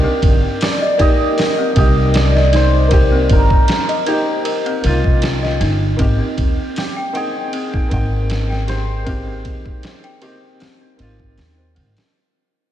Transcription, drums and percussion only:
0.22 kick, ride
0.61 snare, open hi-hat
0.99 kick, ride
1.38 snare, open hi-hat
1.76 kick, ride
2.14 snare, ride
2.37 snare
2.53 snare, ride
2.91 kick, ride
3.29 kick, ride
3.50 kick
3.68 snare, ride
3.89 ride
4.06 ride
4.45 ride
4.66 ride
4.84 ride
5.04 kick
5.22 snare, ride
5.45 snare
5.61 snare, ride
5.99 kick, ride
6.38 kick, ride
6.76 snare, open hi-hat
7.15 ride
7.53 ride
7.74 kick
7.91 kick, ride
8.30 snare, ride
8.52 snare
8.68 snare, ride
9.06 kick, ride
9.45 kick, ride
9.66 kick
9.83 snare, ride
10.04 ride
10.22 ride
10.60 snare, open hi-hat
10.99 ride
11.20 kick
11.38 snare, open hi-hat
11.76 ride
11.97 snare, open hi-hat

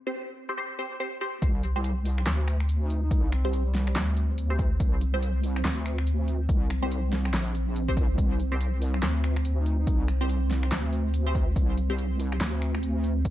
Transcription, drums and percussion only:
1.42 kick, closed hi-hat
1.63 closed hi-hat
1.84 closed hi-hat
2.05 open hi-hat
2.18 finger snap
2.26 snare, clap, closed hi-hat
2.48 finger snap, closed hi-hat
2.60 finger snap
2.69 closed hi-hat
2.90 closed hi-hat
3.11 kick, closed hi-hat
3.32 finger snap, closed hi-hat
3.53 closed hi-hat
3.75 snare, open hi-hat
3.87 finger snap
3.96 snare, clap, closed hi-hat
4.17 closed hi-hat
4.38 closed hi-hat
4.59 kick, closed hi-hat
4.80 kick, closed hi-hat
5.01 closed hi-hat
5.22 closed hi-hat
5.43 open hi-hat
5.56 finger snap
5.65 snare, clap, closed hi-hat
5.86 finger snap, closed hi-hat
5.98 finger snap
6.07 closed hi-hat
6.28 closed hi-hat
6.49 kick, closed hi-hat
6.70 finger snap, closed hi-hat
6.92 closed hi-hat
7.13 snare, open hi-hat
7.25 finger snap
7.34 snare, clap, closed hi-hat
7.55 closed hi-hat
7.76 closed hi-hat
7.88 kick
7.97 kick, closed hi-hat
8.18 kick, closed hi-hat
8.40 closed hi-hat
8.61 closed hi-hat
8.82 open hi-hat
8.94 finger snap
9.03 snare, clap, closed hi-hat
9.24 finger snap, closed hi-hat
9.37 finger snap
9.45 closed hi-hat
9.66 closed hi-hat
9.87 kick, closed hi-hat
10.08 finger snap, closed hi-hat
10.29 closed hi-hat
10.51 snare, open hi-hat
10.63 finger snap
10.72 snare, clap, closed hi-hat
10.93 closed hi-hat
11.14 closed hi-hat
11.35 kick, closed hi-hat
11.56 kick, closed hi-hat
11.77 closed hi-hat
11.98 closed hi-hat
12.20 open hi-hat
12.32 finger snap
12.41 snare, clap, closed hi-hat
12.62 finger snap, closed hi-hat
12.75 finger snap
12.83 closed hi-hat
13.04 closed hi-hat
13.25 kick, closed hi-hat

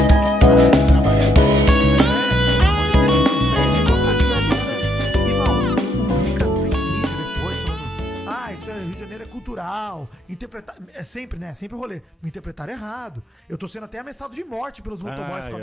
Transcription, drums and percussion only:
0.09 kick, closed hi-hat
0.25 closed hi-hat
0.41 kick, closed hi-hat
0.57 snare, closed hi-hat
0.73 snare
0.88 kick, closed hi-hat
1.04 open hi-hat
1.20 snare, closed hi-hat
1.35 kick, crash
1.51 closed hi-hat
1.67 kick, snare, closed hi-hat
1.83 closed hi-hat
2.00 snare
2.15 closed hi-hat
2.31 closed hi-hat
2.46 snare, closed hi-hat
2.62 kick, closed hi-hat
2.78 closed hi-hat
2.94 kick, closed hi-hat
3.10 snare, closed hi-hat
3.26 snare
3.41 closed hi-hat
3.57 open hi-hat
3.72 snare, closed hi-hat
3.88 kick, closed hi-hat
4.04 closed hi-hat
4.19 kick, closed hi-hat
4.36 closed hi-hat
4.52 snare
4.67 closed hi-hat
4.83 closed hi-hat
4.98 snare, closed hi-hat
5.14 kick, closed hi-hat
5.30 closed hi-hat
5.45 kick, closed hi-hat
5.61 closed hi-hat
5.77 snare
5.92 closed hi-hat
6.09 open hi-hat
6.24 snare, closed hi-hat
6.39 kick, closed hi-hat
6.56 closed hi-hat
6.71 kick, snare, closed hi-hat
6.87 closed hi-hat
7.04 snare
7.19 closed hi-hat
7.35 closed hi-hat
7.50 snare, closed hi-hat
7.66 kick, closed hi-hat
7.82 closed hi-hat
7.98 kick, closed hi-hat
8.14 snare, closed hi-hat
8.31 snare
8.46 closed hi-hat
8.61 open hi-hat
8.77 snare, closed hi-hat
8.93 kick, closed hi-hat
9.09 closed hi-hat
9.25 kick, snare, closed hi-hat
9.40 closed hi-hat
9.57 snare
9.73 closed hi-hat
9.88 open hi-hat
10.03 snare, closed hi-hat
10.19 kick, closed hi-hat
10.36 closed hi-hat
10.51 kick, closed hi-hat
10.67 closed hi-hat
10.84 snare
11.14 mid tom
11.30 floor tom

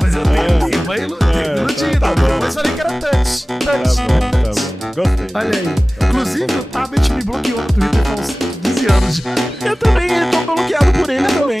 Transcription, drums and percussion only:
0.01 kick, closed hi-hat
0.13 closed hi-hat
0.25 kick, closed hi-hat
0.37 closed hi-hat
0.49 kick, closed hi-hat
0.61 closed hi-hat
0.73 snare, closed hi-hat
0.85 closed hi-hat
0.97 closed hi-hat
1.09 closed hi-hat
1.21 kick, closed hi-hat
1.33 closed hi-hat
1.45 closed hi-hat
1.57 closed hi-hat
1.69 snare, closed hi-hat
1.81 closed hi-hat
1.93 kick, closed hi-hat
2.05 closed hi-hat
2.17 kick, closed hi-hat
2.29 closed hi-hat
2.41 closed hi-hat
2.53 closed hi-hat
2.65 snare, closed hi-hat
2.77 closed hi-hat
2.89 closed hi-hat
3.01 closed hi-hat
3.13 kick, closed hi-hat
3.25 closed hi-hat
3.37 closed hi-hat
3.49 closed hi-hat
3.61 snare, closed hi-hat
3.73 closed hi-hat
3.85 kick, closed hi-hat
3.97 closed hi-hat
4.09 kick, closed hi-hat
4.21 closed hi-hat
4.33 kick, closed hi-hat
4.45 closed hi-hat
4.57 snare, closed hi-hat
4.69 closed hi-hat
4.81 closed hi-hat
4.93 closed hi-hat
5.05 kick, closed hi-hat
5.17 closed hi-hat
5.29 closed hi-hat
5.41 closed hi-hat
5.53 snare, closed hi-hat
5.65 closed hi-hat
5.77 kick, closed hi-hat
5.89 closed hi-hat
6.01 kick, closed hi-hat
6.13 closed hi-hat
6.25 closed hi-hat
6.37 closed hi-hat
6.49 snare, closed hi-hat
6.61 closed hi-hat
6.73 closed hi-hat
6.85 closed hi-hat
6.97 kick, closed hi-hat
7.09 closed hi-hat
7.21 closed hi-hat
7.33 closed hi-hat
7.45 snare, closed hi-hat
7.57 closed hi-hat
7.69 kick, closed hi-hat
7.81 closed hi-hat
7.93 kick, snare, closed hi-hat
8.05 snare, closed hi-hat
8.17 closed hi-hat
8.29 snare, closed hi-hat
8.41 snare, closed hi-hat
8.53 closed hi-hat
8.65 snare, closed hi-hat
8.77 snare, closed hi-hat
8.89 kick, closed hi-hat, crash
9.13 closed hi-hat
9.37 snare, closed hi-hat
9.61 closed hi-hat
9.85 kick, closed hi-hat
10.09 closed hi-hat
10.33 snare, closed hi-hat
10.57 closed hi-hat
10.81 kick, closed hi-hat
11.05 closed hi-hat
11.29 snare, closed hi-hat

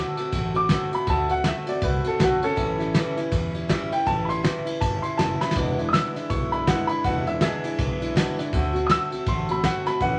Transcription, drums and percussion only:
0.17 snare, ride
0.32 kick, ride
0.55 ride
0.69 kick, snare, ride
0.92 ride
1.07 kick, ride
1.29 ride
1.44 snare, ride
1.67 ride
1.82 kick, ride
2.04 ride
2.19 kick, snare, ride
2.42 ride
2.57 kick, ride
2.80 snare, ride
2.95 snare, ride
3.17 snare, ride
3.32 kick, snare, ride
3.54 ride
3.69 kick, snare, ride
3.92 ride
4.06 kick, ride
4.30 snare, ride
4.44 snare, ride
4.67 ride
4.81 kick, snare, ride
5.03 ride
5.19 snare, ride
5.41 snare
5.51 snare
5.56 kick, ride
5.79 ride
5.94 snare, ride
6.16 snare, ride
6.30 kick, ride
6.53 ride
6.67 kick, snare, ride
6.89 ride
7.04 kick, ride
7.27 ride
7.41 snare, ride
7.64 ride
7.79 kick, ride
8.02 ride
8.16 kick, snare, ride
8.39 snare, ride
8.53 kick, ride
8.76 ride
8.89 snare, ride
9.12 ride
9.26 kick, ride
9.48 ride
9.64 kick, snare, ride
9.86 snare, ride
10.01 kick, ride

